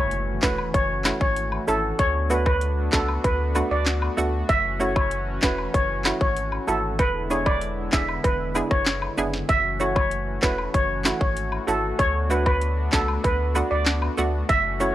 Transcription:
Already playing: F#1 E3 A3 C#4 F#4, impact
0.11 closed hi-hat
0.42 E1 A3 C#4 E4 F#4 B4, kick, snare, clap, cabasa
0.58 high woodblock
0.74 F#1 C#5, kick, closed hi-hat
1.05 A3 C#4 E4 F#4, snare, clap, cabasa, high woodblock
1.21 G#1 C#5, kick
1.36 closed hi-hat
1.52 high woodblock
1.67 G#1 A3 C#4 E4 A4, cabasa
1.99 D2 B3 D4 C#5, kick, closed hi-hat
2.30 A3 B3 D4 F#4 B4, cabasa
2.46 B4, kick, high woodblock
2.61 closed hi-hat
2.92 C#2 A3 B3 D4 F#4 A4, kick, snare, clap, cabasa
3.08 high woodblock
3.24 D2 B4, kick, closed hi-hat
3.55 A3 B3 D4 F#4, cabasa, high woodblock
3.71 D2 D5
3.86 snare, clap, closed hi-hat
4.02 high woodblock
4.17 D2 A3 B3 D4 F#4, cabasa
4.49 F#1 E3 C#4 E5, kick, closed hi-hat
4.80 A3 C#4 E4 F#4 C#5, cabasa
4.96 C#5, kick, high woodblock
5.11 closed hi-hat
5.42 E1 A3 C#4 E4 F#4 B4, kick, snare, clap, cabasa
5.58 high woodblock
5.74 F#1 C#5, kick, closed hi-hat
6.05 A3 C#4 E4 F#4, snare, clap, cabasa, high woodblock
6.21 G#1 C#5, kick
6.37 closed hi-hat
6.52 high woodblock
6.67 G#1 A3 C#4 E4 F#4 A4, cabasa
6.99 E1 D3 G#3 B3 E4 B4, kick, closed hi-hat
7.30 B3 D4 E4 G#4 C#5, cabasa
7.46 D5, kick, high woodblock
7.61 closed hi-hat
7.92 E1 B3 D4 E4 G#4 E5, kick, snare, clap, cabasa
8.08 high woodblock
8.24 E1 B4, kick, closed hi-hat
8.55 B3 D4 E4 G#4, cabasa, high woodblock
8.71 F#1 C#5, kick, cross-stick
8.86 snare, clap, closed hi-hat
9.02 high woodblock
9.18 F#1 B3 D4 E4 G#4, cabasa
9.34 snare
9.49 F#1 E3 A3 C#4 F#4 E5, kick, closed hi-hat
9.80 A3 C#4 E4 F#4 C#5, cabasa
9.96 C#5, kick, high woodblock
10.11 closed hi-hat
10.42 E1 A3 C#4 E4 F#4 B4, kick, snare, clap, cabasa
10.58 high woodblock
10.74 F#1 C#5, kick, closed hi-hat
11.05 A3 C#4 E4 F#4, snare, clap, cabasa, high woodblock
11.21 G#1 C#5, kick
11.37 closed hi-hat
11.52 high woodblock
11.67 G#1 A3 C#4 E4 F#4 A4, cabasa
11.99 D2 B3 D4 C#5, kick, closed hi-hat
12.30 A3 B3 D4 F#4 B4, cabasa
12.46 B4, kick, high woodblock
12.61 closed hi-hat
12.92 C#2 A3 B3 D4 F#4 A4, kick, snare, clap, cabasa
13.08 high woodblock
13.24 D2 B4, kick, closed hi-hat
13.55 A3 B3 D4 F#4, cabasa, high woodblock
13.71 D2 D5
13.86 snare, clap, closed hi-hat
14.02 high woodblock
14.17 D2 A3 B3 D4 F#4, cabasa
14.49 F#1 E3 A3 C#4 F#4 E5, kick, closed hi-hat
14.80 A3 C#4 E4 F#4 C#5, cabasa

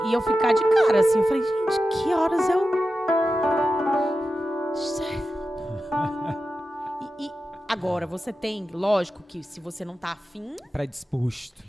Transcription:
Already playing: A4 B4
0.27 A4
0.33 A4
0.40 A4
0.49 A4
0.56 A4
0.65 A4
0.71 A4
0.80 A4
0.90 B4
0.97 A4
1.67 G4
2.38 F#4
2.73 F#4
3.08 E4
3.43 D4
3.51 E4
3.57 D4
3.79 D4
3.86 C#4
3.93 D4
5.92 D4

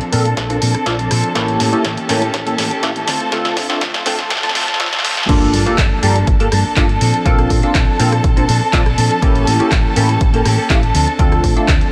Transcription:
Already playing: F3 C4 D4 A4 A5, riser
0.01 closed hi-hat
0.12 A#2 F3 A#3 C4 D4 F4 A4, open hi-hat
0.25 C4 D4 A4, closed hi-hat
0.37 A#1, kick, snare, closed hi-hat
0.49 A#3 C4 D4 F4 A4, closed hi-hat
0.61 A#2 F3 C4 D4 A4, open hi-hat
0.74 C4 D4 A4, muted fingered electric bass stroke, cross-stick, closed hi-hat
0.86 A#1 A#3 C4 D4 F4 A4, kick, snare, closed hi-hat
0.99 F3 C4 D4 A4, closed hi-hat
1.10 A#2 F3 C4 D4 A4, cross-stick, open hi-hat
1.24 closed hi-hat
1.35 A1 E3 A#3 C#4 E4 G4 A4, kick, snare, closed hi-hat
1.48 closed hi-hat
1.59 A2 E3 A#3 C#4 G4, snare, open hi-hat
1.72 A#3 C#4 E4 G4 A4, closed hi-hat
1.84 A1 E3 A#3 C#4 G4, kick, snare, closed hi-hat
1.97 closed hi-hat
2.09 A2 E3 A#3 C#4 E4 G4 A4, snare, open hi-hat
2.21 A#3 C#4 G4, closed hi-hat
2.34 kick, snare, closed hi-hat
2.46 A#3 C#4 E4 G4 A4, closed hi-hat
2.58 A2 E3 A#3 C#4 G4, snare, open hi-hat
2.70 A#3 C#4 G4, muted fingered electric bass stroke, closed hi-hat
2.83 A1 A#3 C#4 E4 G4 A4, kick, snare, closed hi-hat
2.95 E3 A#3 C#4 G4, closed hi-hat
3.07 D2 A3 C4 F4, snare, open hi-hat
3.20 closed hi-hat
3.31 D2 A3 C4 D4 F4 A4, kick, snare, closed hi-hat
3.45 snare, closed hi-hat
3.56 A1 A3 C4 F4, kick, snare, open hi-hat
3.69 A3 C4 D4 F4 A4, snare
3.81 D2 A3 C4 F4, kick, snare, closed hi-hat
3.94 snare, closed hi-hat
4.05 A1 A3 C4 D4 F4 A4, snare, open hi-hat
4.18 C4 F4, snare, closed hi-hat
4.30 D2, kick, snare, closed hi-hat
4.37 snare
4.42 A3 C4 D4 F4 A4, snare, closed hi-hat
4.49 snare
4.54 A1 A3 C4 F4, snare, open hi-hat
4.62 snare
4.67 C4 F4, snare, closed hi-hat
4.74 snare
4.79 D2 A3 C4 D4 F4 A4, kick, snare, closed hi-hat
4.86 snare
4.92 A3 C4 F4, snare, closed hi-hat
4.99 snare
5.03 A1 A3 C4 F4, snare, open hi-hat
5.11 snare
5.17 snare, closed hi-hat
5.23 snare
5.28 G1 F3 A#3 D4 F4 G4 A4 A5, kick, closed hi-hat, crash, impact
5.42 closed hi-hat
5.53 G2 F3 A#3 D4 A4, open hi-hat
5.66 A#3 D4 F4 G4 A4, muted fingered electric bass stroke, closed hi-hat
5.78 G1 F3 A#3 D4 A4, kick, clap, closed hi-hat
6.02 G2 F3 A#3 D4 F4 G4 A4, open hi-hat
6.16 closed hi-hat
6.27 G1, kick, closed hi-hat
6.39 A#3 D4 F4 G4 A4, closed hi-hat
6.51 G2 F3 A#3 D4 A4, cross-stick, open hi-hat
6.64 A#3 D4 A4, muted fingered electric bass stroke
6.76 G1 F3 A#3 D4 F4 G4 A4, kick, clap, closed hi-hat
6.89 A#3 D4 A4, closed hi-hat
7.00 A#2 F3 C4 D4 A4, open hi-hat
7.14 closed hi-hat
7.25 A#1 F3 A#3 C4 D4 F4 A4, kick, closed hi-hat
7.39 cross-stick, closed hi-hat
7.49 A#2 F3 C4 D4 A4, kick, open hi-hat
7.62 A#3 C4 D4 F4 A4, muted fingered electric bass stroke, closed hi-hat
7.74 A#1 F3 C4 D4 A4, kick, clap, closed hi-hat
7.99 A#2 F3 A#3 C4 D4 F4 A4, open hi-hat
8.12 cross-stick, closed hi-hat
8.24 A#1, kick, closed hi-hat
8.36 A#3 C4 D4 F4 A4, closed hi-hat
8.48 A#2 F3 C4 D4 A4, open hi-hat
8.61 C4 D4 A4, muted fingered electric bass stroke
8.73 A#1 F3 A#3 C4 D4 F4 A4, kick, clap, closed hi-hat
8.85 C4 D4 A4, cross-stick, closed hi-hat
8.97 A#2 F3 C4 D4 A4, open hi-hat
9.22 A1 E3 A#3 C#4 E4 G4 A4, kick, closed hi-hat
9.35 closed hi-hat
9.46 A2 E3 A#3 C#4 G4, open hi-hat
9.59 A#3 C#4 E4 G4 A4, muted fingered electric bass stroke, closed hi-hat
9.71 A1 E3 A#3 C#4, kick, clap, closed hi-hat
9.95 A2 E3 A#3 C#4 E4 G4 A4, open hi-hat
10.09 closed hi-hat
10.21 A1, kick, closed hi-hat
10.33 A#3 C#4 E4 G4 A4, closed hi-hat
10.45 A2 E3 A#3 C#4 G4, cross-stick, open hi-hat
10.57 A#3 C#4 G4, muted fingered electric bass stroke
10.69 A1 E3 A#3 C#4 E4 G4 A4, kick, clap, closed hi-hat
10.82 A#3 C#4 G4, closed hi-hat
10.94 D2 F3 C4 D4 A4, open hi-hat
11.07 C4 D4 A4, closed hi-hat
11.19 D2 F3 A3 C4 D4 F4 A4, kick, closed hi-hat
11.32 cross-stick, closed hi-hat
11.43 A1 F3 C4 D4 A4, kick, open hi-hat
11.56 A3 C4 D4 F4 A4, muted fingered electric bass stroke, closed hi-hat
11.68 D2 F3 C4 D4 A4, kick, clap, closed hi-hat
11.81 closed hi-hat

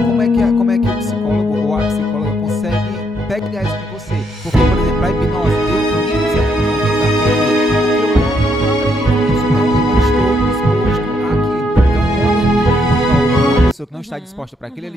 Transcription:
Already playing: A#3 B4 E5 G#5
0.37 E1 E2 G#4 B4
0.84 G#1 G#2 G#3 B4 D#5 G#5, reverse cymbal
1.06 G#2 B4 D#5
1.29 G#1 G#2 G#4 B4
1.53 G#2 B4 D#5
1.76 G#1 G#2 B4 D#5 G#5
2.01 G#2 B4 D#5
2.23 G#1 G#2 G#4 B4
2.47 G#2 B4 D#5
2.69 G#1 G#2 B4 D#5 G#5
2.93 G#2 B4 D#5
3.16 G#1 G#2 G#4 B4
3.40 G#2 B4 D#5
3.62 G#1 G#2 B4 D#5 G#5
4.08 G#1 G#2 G#4 B4
4.53 G#1 G#2 B3 D#4 G#4 B4 B5, taiko, impact
4.77 G#1 G#3
5.00 G#1 D#3
5.22 G#1 G#3
5.45 G#1 B3 D#4 D#5 D#6
5.67 G#1 G#3
5.91 G#1 D#3
6.13 G#1 G#3 E4 E5 E6
6.35 G#1 B3 D#4 D#5 D#6, taiko
6.58 G#1 G#3
6.81 G#1 D#3
7.03 G#1 G#3
7.25 G#1 B3
7.70 G#1 D#3
8.15 G#1 B3 C#4 D#4 G#4 C#5 C#6, taiko
8.37 G#1 G#3
8.60 G#1 D#3
8.84 G#1 G#3
9.05 G#1 B3 B4 B5
9.28 G#1 G#3, taiko mid
9.50 G#1 D#3, taiko mid
9.73 G#1 G#3, taiko mid
9.95 G#1 B3, taiko
10.18 G#1 G#3
10.39 G#1 D#3
10.63 G#1 G#3, taiko mid
10.85 G#1 B3
11.30 G#1 D#3
11.75 E1 G#3 B3 E4 G#4 G#5, taiko
11.98 E1 G#3
12.20 E1 E3
12.43 E1 G#3
12.65 E1 B3 B4 B5
12.89 E1 G#3, taiko mid
13.11 E1 E3, taiko mid
13.34 E1 G#3 C#4 C#5 C#6, taiko mid
13.56 E1 B3 B4 B5, taiko

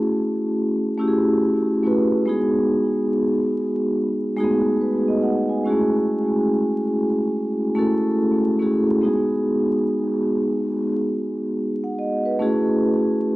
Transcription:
Already playing: A3 C#4 E4 F#4 G#4
0.98 A3 C#4 E4 F#4 G4
1.08 G#4
1.83 A3 C#4 E4 F#4 B4
2.26 G#3 B3 D#4 F#4 G#4
4.36 G#3 A3 D#4 F#4 G#4
4.44 B3
4.81 B4
5.08 D#5
5.23 F#5
5.50 G#5
5.65 G#3 C#4 E4 F#4 G#4
5.71 A3
7.75 A3 C#4 E4 F#4 A4
8.59 A3 C#4 E4 F#4 G#4
9.01 G#3 B3 D#4 F#4 G#4
11.84 F#5
11.98 D#5
12.25 B4
12.39 A3 C#4 E4 F#4 G#4

